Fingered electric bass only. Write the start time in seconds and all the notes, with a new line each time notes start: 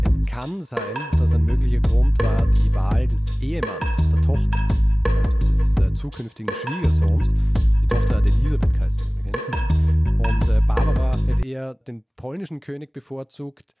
0.05 G#1
1.13 D#2
1.48 G#1
2.20 G#1
3.98 D#2
4.34 G#1
5.05 G#1
5.41 G#1
5.77 G#1
6.84 D#2
7.20 G#1
7.91 G#1
9.70 D#2
10.05 G#1
10.77 G#1
11.13 G#1